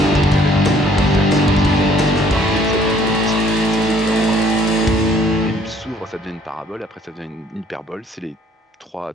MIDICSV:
0, 0, Header, 1, 6, 480
1, 0, Start_track
1, 0, Tempo, 331492
1, 1422, Time_signature, 4, 2, 24, 8
1, 12812, End_track
2, 0, Start_track
2, 0, Title_t, "Distorted electric guitar"
2, 0, Program_c, 0, 30
2, 0, Note_on_c, 0, 43, 95
2, 0, Note_on_c, 0, 50, 107
2, 0, Note_on_c, 0, 55, 114
2, 0, Note_on_c, 0, 59, 113
2, 0, Note_on_c, 0, 62, 120
2, 436, Note_off_c, 0, 50, 0
2, 443, Note_off_c, 0, 43, 0
2, 448, Note_on_c, 0, 43, 87
2, 452, Note_off_c, 0, 55, 0
2, 453, Note_on_c, 0, 50, 81
2, 458, Note_on_c, 0, 55, 90
2, 465, Note_off_c, 0, 59, 0
2, 467, Note_off_c, 0, 62, 0
2, 471, Note_on_c, 0, 59, 95
2, 473, Note_on_c, 0, 62, 87
2, 1401, Note_off_c, 0, 43, 0
2, 1403, Note_off_c, 0, 50, 0
2, 1405, Note_off_c, 0, 55, 0
2, 1412, Note_off_c, 0, 59, 0
2, 1413, Note_off_c, 0, 62, 0
2, 1420, Note_on_c, 0, 43, 106
2, 1423, Note_on_c, 0, 50, 107
2, 1434, Note_on_c, 0, 55, 113
2, 1439, Note_on_c, 0, 59, 121
2, 1448, Note_on_c, 0, 62, 117
2, 2357, Note_off_c, 0, 43, 0
2, 2362, Note_off_c, 0, 50, 0
2, 2373, Note_off_c, 0, 55, 0
2, 2375, Note_on_c, 0, 43, 74
2, 2376, Note_off_c, 0, 59, 0
2, 2380, Note_off_c, 0, 62, 0
2, 2380, Note_on_c, 0, 50, 81
2, 2392, Note_on_c, 0, 55, 91
2, 2397, Note_on_c, 0, 59, 85
2, 2402, Note_on_c, 0, 62, 91
2, 3314, Note_off_c, 0, 43, 0
2, 3320, Note_on_c, 0, 45, 109
2, 3326, Note_off_c, 0, 50, 0
2, 3332, Note_off_c, 0, 55, 0
2, 3334, Note_off_c, 0, 59, 0
2, 3337, Note_off_c, 0, 62, 0
2, 3338, Note_on_c, 0, 52, 103
2, 3355, Note_on_c, 0, 57, 110
2, 3364, Note_on_c, 0, 61, 116
2, 3375, Note_on_c, 0, 64, 108
2, 7898, Note_off_c, 0, 45, 0
2, 7898, Note_off_c, 0, 52, 0
2, 7898, Note_off_c, 0, 57, 0
2, 7898, Note_off_c, 0, 61, 0
2, 7898, Note_off_c, 0, 64, 0
2, 12812, End_track
3, 0, Start_track
3, 0, Title_t, "Distorted electric guitar"
3, 0, Program_c, 1, 30
3, 211, Note_on_c, 1, 55, 102
3, 234, Note_on_c, 1, 50, 91
3, 257, Note_on_c, 1, 43, 84
3, 1395, Note_off_c, 1, 43, 0
3, 1402, Note_off_c, 1, 55, 0
3, 1414, Note_off_c, 1, 50, 0
3, 2136, Note_on_c, 1, 55, 95
3, 2156, Note_on_c, 1, 50, 74
3, 2176, Note_on_c, 1, 43, 73
3, 3323, Note_off_c, 1, 50, 0
3, 3324, Note_off_c, 1, 55, 0
3, 3344, Note_off_c, 1, 43, 0
3, 12812, End_track
4, 0, Start_track
4, 0, Title_t, "Distorted electric guitar"
4, 0, Program_c, 2, 30
4, 1178, Note_on_c, 2, 55, 79
4, 1204, Note_on_c, 2, 50, 73
4, 1221, Note_on_c, 2, 43, 71
4, 1398, Note_off_c, 2, 43, 0
4, 1406, Note_off_c, 2, 55, 0
4, 1419, Note_off_c, 2, 50, 0
4, 3092, Note_on_c, 2, 55, 81
4, 3122, Note_on_c, 2, 50, 76
4, 3138, Note_on_c, 2, 43, 71
4, 3322, Note_off_c, 2, 55, 0
4, 3326, Note_off_c, 2, 50, 0
4, 3345, Note_off_c, 2, 43, 0
4, 12812, End_track
5, 0, Start_track
5, 0, Title_t, "Picked electric bass"
5, 0, Program_c, 3, 34
5, 0, Note_on_c, 3, 31, 91
5, 188, Note_off_c, 3, 31, 0
5, 221, Note_on_c, 3, 31, 94
5, 428, Note_off_c, 3, 31, 0
5, 458, Note_on_c, 3, 31, 102
5, 666, Note_off_c, 3, 31, 0
5, 714, Note_on_c, 3, 31, 94
5, 915, Note_off_c, 3, 31, 0
5, 952, Note_on_c, 3, 35, 99
5, 1154, Note_off_c, 3, 35, 0
5, 1183, Note_on_c, 3, 31, 94
5, 1389, Note_off_c, 3, 31, 0
5, 1425, Note_on_c, 3, 31, 105
5, 1630, Note_off_c, 3, 31, 0
5, 1669, Note_on_c, 3, 31, 94
5, 1872, Note_off_c, 3, 31, 0
5, 1909, Note_on_c, 3, 31, 99
5, 2112, Note_off_c, 3, 31, 0
5, 2145, Note_on_c, 3, 31, 94
5, 2350, Note_off_c, 3, 31, 0
5, 2384, Note_on_c, 3, 31, 105
5, 2589, Note_off_c, 3, 31, 0
5, 2624, Note_on_c, 3, 31, 89
5, 2829, Note_off_c, 3, 31, 0
5, 2857, Note_on_c, 3, 31, 98
5, 3065, Note_off_c, 3, 31, 0
5, 3114, Note_on_c, 3, 31, 100
5, 3315, Note_off_c, 3, 31, 0
5, 3343, Note_on_c, 3, 33, 101
5, 7100, Note_off_c, 3, 33, 0
5, 12812, End_track
6, 0, Start_track
6, 0, Title_t, "Drums"
6, 221, Note_on_c, 9, 36, 83
6, 339, Note_off_c, 9, 36, 0
6, 339, Note_on_c, 9, 36, 94
6, 452, Note_on_c, 9, 49, 65
6, 461, Note_off_c, 9, 36, 0
6, 461, Note_on_c, 9, 36, 105
6, 596, Note_off_c, 9, 49, 0
6, 606, Note_off_c, 9, 36, 0
6, 937, Note_on_c, 9, 49, 74
6, 952, Note_on_c, 9, 38, 127
6, 1082, Note_off_c, 9, 49, 0
6, 1097, Note_off_c, 9, 38, 0
6, 1421, Note_on_c, 9, 49, 67
6, 1424, Note_on_c, 9, 36, 121
6, 1566, Note_off_c, 9, 49, 0
6, 1568, Note_off_c, 9, 36, 0
6, 1664, Note_on_c, 9, 36, 86
6, 1809, Note_off_c, 9, 36, 0
6, 1896, Note_on_c, 9, 49, 67
6, 1910, Note_on_c, 9, 38, 110
6, 2041, Note_off_c, 9, 49, 0
6, 2055, Note_off_c, 9, 38, 0
6, 2144, Note_on_c, 9, 36, 91
6, 2265, Note_off_c, 9, 36, 0
6, 2265, Note_on_c, 9, 36, 89
6, 2385, Note_off_c, 9, 36, 0
6, 2385, Note_on_c, 9, 36, 115
6, 2388, Note_on_c, 9, 49, 79
6, 2530, Note_off_c, 9, 36, 0
6, 2532, Note_off_c, 9, 49, 0
6, 2871, Note_on_c, 9, 49, 76
6, 2885, Note_on_c, 9, 38, 127
6, 3016, Note_off_c, 9, 49, 0
6, 3030, Note_off_c, 9, 38, 0
6, 3125, Note_on_c, 9, 38, 80
6, 3270, Note_off_c, 9, 38, 0
6, 3342, Note_on_c, 9, 57, 92
6, 3344, Note_on_c, 9, 36, 119
6, 3486, Note_off_c, 9, 57, 0
6, 3489, Note_off_c, 9, 36, 0
6, 3590, Note_on_c, 9, 49, 49
6, 3711, Note_on_c, 9, 51, 47
6, 3735, Note_off_c, 9, 49, 0
6, 3827, Note_on_c, 9, 49, 50
6, 3855, Note_off_c, 9, 51, 0
6, 3952, Note_on_c, 9, 51, 51
6, 3972, Note_off_c, 9, 49, 0
6, 4074, Note_on_c, 9, 49, 49
6, 4097, Note_off_c, 9, 51, 0
6, 4194, Note_on_c, 9, 51, 56
6, 4219, Note_off_c, 9, 49, 0
6, 4318, Note_on_c, 9, 49, 65
6, 4339, Note_off_c, 9, 51, 0
6, 4442, Note_on_c, 9, 51, 60
6, 4463, Note_off_c, 9, 49, 0
6, 4556, Note_on_c, 9, 49, 72
6, 4587, Note_off_c, 9, 51, 0
6, 4680, Note_on_c, 9, 51, 61
6, 4701, Note_off_c, 9, 49, 0
6, 4805, Note_on_c, 9, 49, 76
6, 4825, Note_off_c, 9, 51, 0
6, 4922, Note_on_c, 9, 51, 69
6, 4950, Note_off_c, 9, 49, 0
6, 5035, Note_on_c, 9, 49, 80
6, 5067, Note_off_c, 9, 51, 0
6, 5163, Note_on_c, 9, 51, 78
6, 5180, Note_off_c, 9, 49, 0
6, 5284, Note_on_c, 9, 49, 77
6, 5308, Note_off_c, 9, 51, 0
6, 5404, Note_on_c, 9, 51, 81
6, 5429, Note_off_c, 9, 49, 0
6, 5528, Note_on_c, 9, 49, 73
6, 5549, Note_off_c, 9, 51, 0
6, 5646, Note_on_c, 9, 51, 71
6, 5672, Note_off_c, 9, 49, 0
6, 5777, Note_on_c, 9, 49, 78
6, 5791, Note_off_c, 9, 51, 0
6, 5895, Note_on_c, 9, 51, 88
6, 5921, Note_off_c, 9, 49, 0
6, 6019, Note_on_c, 9, 49, 88
6, 6040, Note_off_c, 9, 51, 0
6, 6135, Note_on_c, 9, 51, 88
6, 6164, Note_off_c, 9, 49, 0
6, 6267, Note_on_c, 9, 49, 90
6, 6280, Note_off_c, 9, 51, 0
6, 6391, Note_on_c, 9, 51, 86
6, 6412, Note_off_c, 9, 49, 0
6, 6510, Note_on_c, 9, 49, 91
6, 6536, Note_off_c, 9, 51, 0
6, 6639, Note_on_c, 9, 51, 90
6, 6655, Note_off_c, 9, 49, 0
6, 6764, Note_on_c, 9, 49, 106
6, 6783, Note_off_c, 9, 51, 0
6, 6909, Note_off_c, 9, 49, 0
6, 7057, Note_on_c, 9, 36, 127
6, 7058, Note_on_c, 9, 57, 111
6, 7202, Note_off_c, 9, 36, 0
6, 7203, Note_off_c, 9, 57, 0
6, 12812, End_track
0, 0, End_of_file